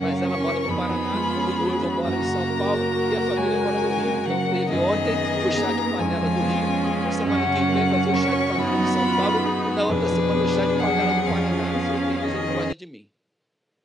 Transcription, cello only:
Already playing: F#3
0.25 C#4
0.69 B3
2.04 A#3
3.36 G#3
4.25 F#3
4.70 D#3
5.56 A#3
6.00 G#3
7.27 F#3
8.14 C#4
8.58 B3
9.89 B2
10.80 F#3
11.27 F3
12.24 D#3

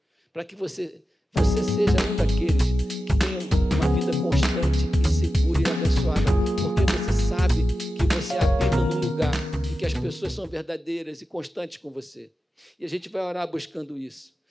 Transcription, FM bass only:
1.37 G#1
1.68 G#2
1.87 G#2
1.99 G#1
2.19 G#1
2.60 B1
3.10 G#1
3.52 F#1
3.71 D2
3.82 C#2
4.13 C#3
4.32 C#3
4.44 C#2
4.63 C#2
5.05 D#2
5.55 C#2
5.97 B1
6.16 G1
6.27 F#1
6.58 F#2
6.77 F#2
6.89 G#1
7.08 G#1
7.50 A#1
8.00 G#1
8.42 F#1
8.61 C2
8.72 B1
9.03 B2
9.22 B2
9.34 C#2
9.53 C#2
9.95 B2
10.25 B2
10.45 B1

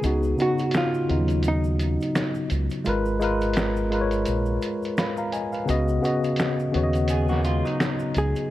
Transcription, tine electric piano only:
0.01 C#3 B3 D#4
0.06 F#4
0.36 C#3 B3 D#4
0.41 F#4
1.08 C#3 B3 D#4
1.12 F4
1.19 F#3
2.84 G#3 F4 A#4
2.89 B4
3.20 G#3 F4 A#4
3.24 B4
3.91 G#3 F4 A#4
3.95 B4
4.01 C#5
4.99 F5 B5
5.18 F5 A#5
5.33 D#5 G#5
5.53 B4 F5
5.65 C#3 B3 F#4
5.70 D#5
6.01 C#3 B3 F#4
6.06 D#5
6.72 C#3 B3 F#4
6.77 C#5
6.83 D#5

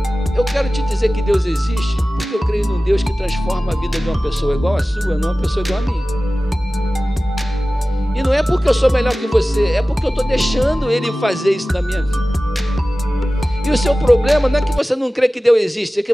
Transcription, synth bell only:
0.05 G5
0.47 A5
1.34 E6
1.77 C#6
2.42 B5
3.06 A5
3.50 C6
4.14 D6
4.79 F#6
5.23 D6
5.88 B5
6.52 A5
6.95 G5
7.37 A5
8.24 E6
8.67 C#6
9.32 B5
9.97 A5
10.40 C6
11.05 D6
11.69 F#6
12.13 D6
12.79 B5
13.43 A5
13.86 G5
14.28 A5

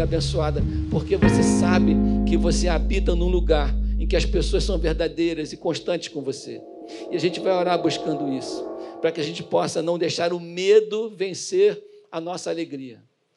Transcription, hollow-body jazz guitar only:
Already playing: G3 C#4 E4
1.22 G#3 C4 F4 A#4

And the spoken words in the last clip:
abençoada, porque você sabe que você habita num lugar em que as pessoas são verdadeiras e constantes com você. E a gente vai orar buscando isso para que a gente possa não deixar o medo vencer a nossa alegria,